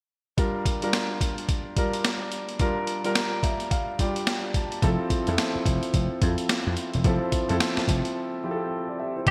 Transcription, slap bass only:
4.83 F1
5.11 muted slap bass stroke
5.28 F2
5.55 muted slap bass stroke
5.66 F1
5.94 F1
6.22 F2
6.67 F2
6.94 E1
7.05 F1
7.33 muted slap bass stroke
7.50 F2
7.77 muted slap bass stroke
7.88 F1
9.27 G1

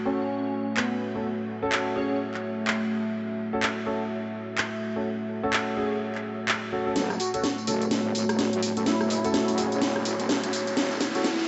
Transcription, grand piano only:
0.05 C#4 F#4 A4
1.15 C#4 F#4 A4
1.62 C#4 F#4 A4
1.96 C#4 F#4 G#4
3.53 C#4 F#4 A4
3.86 C#4 F#4 A4
4.96 C#4 F#4 A4
5.43 C#4 F#4 A4
5.77 C#4 F#4 G#4
6.72 C#4 F#4 A4
6.86 C#4 F#4 A4
7.34 C#4 F#4 A4
7.67 C#4 F#4 A4
8.77 C#4 F#4 A4
9.25 C#4 F#4 A4
9.58 C#4 F#4 G#4
11.15 C#4 F#4 A4

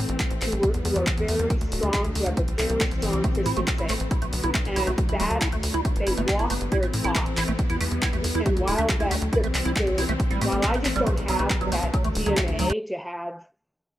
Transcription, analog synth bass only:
0.09 A1
0.31 A1
0.41 A1
0.52 A1
0.74 E2
0.85 E2
0.96 E2
1.17 E2
1.28 E2
1.39 E2
1.61 D2
1.72 D1
1.83 D2
2.04 D2
2.15 D2
2.26 D2
2.48 C2
2.59 C2
2.70 C2
2.91 C2
3.02 G1
3.13 C2
3.35 A1
3.46 A2
3.57 A1
3.78 A1
3.89 A1
4.00 A1
4.22 B1
4.33 B1
4.44 B1
4.65 B1
4.76 B1
4.87 B1
5.09 D2
5.20 D1
5.31 D2
5.52 D2
5.63 D2
5.74 D2
5.96 G1
6.07 G1
6.17 G1
6.39 G1
6.50 G1
6.61 G1
6.83 A1
6.94 A2
7.04 A1
7.26 A1
7.37 A1
7.48 A1
7.70 E2
7.81 E2
7.91 E2
8.13 E2
8.24 E2
8.35 E2
8.56 D2
8.67 D1
8.78 D2
9.00 D2
9.11 D2
9.22 D2
9.43 C2
9.54 C2
9.65 C2
9.87 C2
9.98 C2
10.09 C2
10.30 A1
10.41 A2
10.52 A1
10.74 A1
10.85 A1
10.96 A1
11.17 B1
11.28 B1
11.39 B1
11.61 B1
11.72 B1
11.83 B1
12.04 D2
12.15 D1
12.26 D2
12.48 D2
12.59 D2

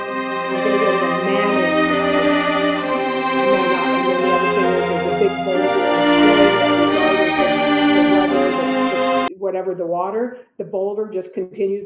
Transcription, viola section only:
Already playing: G4
0.09 C5
0.56 D5
1.02 D#5
2.83 C5
4.19 G#4 C5
4.64 A#4
5.09 G#4
5.54 G4 A#4
6.00 F4
6.47 G4
6.93 G4
8.32 G#4
8.78 G#4
9.24 G4

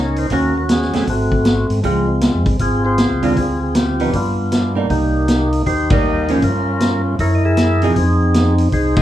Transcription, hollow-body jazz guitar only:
0.31 D#3 A#3 C#4 F#4
0.93 F#3 A3 C4
1.84 F3 G#3 C4
3.22 D3 G#3 C4 F4
4.00 F3 B3 D#4
4.75 G3 A#3 D#4
5.91 G3 A#3 D#4
6.29 F3 A#3 C#4
7.83 F3 C4 D#4 G#4

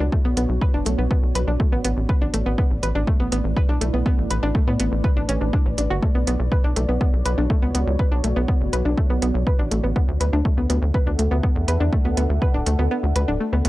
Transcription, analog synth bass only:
0.24 B1
0.37 B1
0.49 B1
0.74 F#1
0.86 B1
0.98 B1
1.23 B1
1.35 B1
1.47 B1
1.72 A1
1.84 A1
1.97 A1
2.21 A1
2.34 A1
2.46 A1
2.71 A1
2.83 A1
2.95 A1
3.20 A1
3.32 A1
3.44 A1
3.69 B1
3.81 B1
3.93 B1
4.18 A1
4.30 A1
4.43 A1
4.67 A2
4.80 A1
4.92 A1
5.17 A1
5.29 A1
5.41 A1
5.66 A1
5.78 A1
5.90 G1
6.15 B1
6.27 B1
6.39 B1
6.64 B1
6.76 B1
6.89 B1
7.13 B1
7.25 B1
7.38 B1
7.62 C#2
7.75 C#2
7.87 C#2
8.11 B1
8.24 B1
8.36 B1
8.61 F#1
8.73 B1
8.85 B1
9.10 B1
9.22 B1
9.34 B1
9.59 A1
9.71 A1
9.84 A1
10.08 D2
10.20 D2
10.33 D2
10.57 D2
10.70 D2
10.82 D2
11.07 D2
11.19 D2
11.31 D2
11.56 E2
11.68 E2
11.80 E2
12.05 D2
12.17 D2
12.30 D2
12.54 D1
12.66 D2
12.79 D2
13.03 D2
13.16 D2
13.28 D1
13.53 D2
13.65 D2

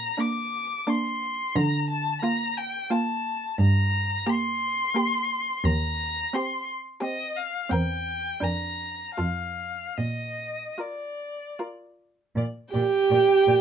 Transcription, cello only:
1.56 D3
3.59 G2
5.64 D#2
7.71 E2
8.42 F2
9.18 F2
9.98 A#2
12.36 A#2
12.74 A#2
13.11 A#2
13.47 A#2

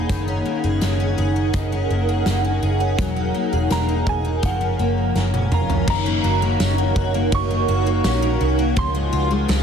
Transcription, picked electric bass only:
0.10 F#1
0.64 F#1
0.82 F#1
1.18 F#1
1.54 F#1
1.90 F#1
2.26 F#1
2.63 F#1
2.99 E1
3.53 E1
3.71 E1
4.07 E1
4.43 F#1
4.79 F#1
5.16 F#1
5.52 F1
5.88 F#1
6.24 F#1
6.60 F#1
6.96 F#1
7.32 F#1
7.69 F#1
8.05 A#1
8.41 C2
8.77 C#2
9.13 C#2
9.49 C#2

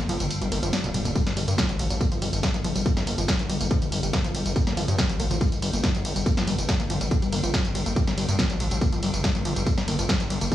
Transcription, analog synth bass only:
0.09 G1
0.20 G1
0.41 G1
0.52 G1
0.63 G1
0.84 D1
0.94 D1
1.05 D1
1.27 G1
1.37 G1
1.48 G2
1.69 A1
1.79 A1
1.91 A1
2.12 G1
2.22 G1
2.33 G1
2.54 G1
2.65 G1
2.76 G1
2.97 G1
3.07 G1
3.18 G1
3.39 G1
3.50 G1
3.61 G1
3.82 G1
3.92 G1
4.03 G1
4.24 G1
4.35 G1
4.46 G1
4.67 G1
4.77 G1
4.88 G2
5.10 A1
5.20 A1
5.31 A1
5.52 G1
5.62 G1
5.73 G1
5.95 G1
6.05 G1
6.16 G1
6.37 G1
6.47 G1
6.58 G1
6.80 G1
6.90 G1
7.01 G1
7.22 G1
7.33 G1
7.44 G1
7.65 G1
7.75 G1
7.86 G1
8.07 G1
8.18 G1
8.29 G2
8.50 A1
8.60 A1
8.71 A1
8.93 G1
9.03 G1
9.14 G1
9.35 G1
9.45 G1
9.56 G1
9.78 G1
9.88 G1
9.99 G1
10.20 G1
10.30 G1
10.41 G1

